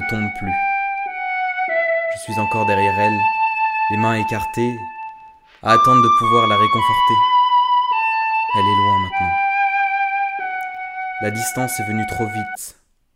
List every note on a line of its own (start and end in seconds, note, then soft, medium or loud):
0.00 0.45 F#5 medium
0.46 1.09 G5 medium
1.07 1.70 F#5 medium
1.69 2.08 E5 medium
2.28 5.09 A5 medium
5.68 6.25 D6 medium
6.23 6.80 C#6 medium
6.79 7.94 B5 medium
7.92 8.52 A5 medium
8.50 9.11 B5 medium
9.12 10.41 G5 medium
10.40 12.55 F#5 medium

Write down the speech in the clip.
tombe plus. Je suis encore derrière elle, les mains écartées, à attendre de pouvoir la réconforter. Elle est loin maintenant. La distance est venue trop vite.